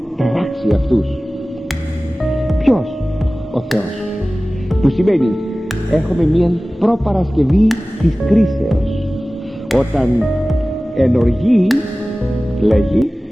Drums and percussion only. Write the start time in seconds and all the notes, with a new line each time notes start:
0.71 kick
1.71 finger snap
2.50 kick
3.21 kick
3.71 finger snap
4.71 kick
5.71 finger snap
7.50 kick
7.71 finger snap
8.00 kick
8.71 kick
9.71 finger snap
10.50 kick
11.21 kick
11.71 finger snap
12.71 kick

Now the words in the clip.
ταράξει αυτούς. Ποιος ο Θεός; Που σημαίνει έχουμε μια προπαρασκευή της κρίσεως όταν εν οργή λέγει